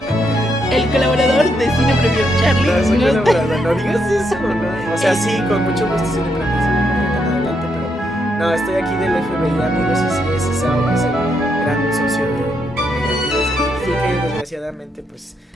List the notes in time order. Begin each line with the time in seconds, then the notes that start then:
0.00 D5
0.09 A1 A2 A3 E4 C#5 E5
0.22 C#4 A4
0.36 A3 E4 C#5 G#5
0.50 C#4 A4
0.62 D2 F#3 D4 F#4 F#5
0.75 A3 F#4 A4
0.89 F#3 D4 F#4 E5
1.01 A3 F#4 A4
1.13 D#2 F#3 B3 A4 F#5
1.27 A3 D#4 B4
1.39 F#3 B3 A4 A5
1.53 A3 D#4 B4
1.65 E1 E2 G#3 D4 G#4 G#5
1.78 B3 E4 B4
1.90 G#3 D4 G#4 E5
2.04 B3 E4 B4
2.16 F#1 F#2 A3 C#4 F#4 C#5
2.68 D2 A3 B3 F#4 D5
2.96 B4
3.22 E1 E2 A3 C#4 E4 A4
3.77 G#3 B3 E4 G#5
4.32 A1 E3 A3 C#4 E4 A4 A5
4.60 D4
4.85 A2 G#3 E4 C#5 G#5
5.12 C#4
5.38 A#1 F#3 F#4 G#4 A#4 F#5
5.65 F#4
5.90 F#1 E3 F#4 E5
6.16 E4
6.41 B1 F#3 G#3 B3 D4 F#4 G#4 G#5
6.67 F#4
6.93 D2 F#3 B3 B4
7.19 F#3 A4 F#5
7.45 E2 E3 G#3 B3 E4 G#4 E5
7.98 G#2 G#3 B3 G#5
8.28 G#3
8.53 A1 E3 A3 C#4 E4 A4 A5
8.81 F#3 F#5
9.07 C#2 G#3 B3 E4 G#5
9.33 E3 E5
9.59 A#1 F#3 A#3 F#4 C#5 F#5
9.86 C#4
10.10 F#1 E3 C#4 F#4 C#5 E5
10.36 A#3
10.61 B1 D3 F#3 B3 D4 F#4 B4 D5
10.87 F#3 F#5
11.13 E2 E3 G#3 D4 G#4 D5 E5
11.40 G#3 G#5
11.67 A1 A2 A3 C#4 A4 C#5 A5
12.24 E1 B4
12.52 A4
12.77 D2 D4 A4 B4 D5 D6
12.91 F#4 F#5
13.03 F#4 A4 D5 F#6
13.17 F#4 F#5
13.30 C2 E4 A4 D5 E6
13.43 F#4 C5
13.56 D4 A4 D5 D6
13.67 F#4 C5
13.81 B1 G3 B4 D5 G5
13.94 G4 B4
14.08 D4 B4 D5
14.21 G4 B4
14.33 A1 A3 C#4 E4 C#5 A5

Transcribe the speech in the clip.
el colaborador de Cine Premier Charlie. No, soy no colaborador, no digas eso, ¿no? O sea, sí, con mucho gusto Cine Premier se me contratan adelante, pero no, estoy aquí del FBI, amigos, y sí es Isao, que es el gran socio de Hayao Miyazaki, Sí. y que desgraciadamente, pues,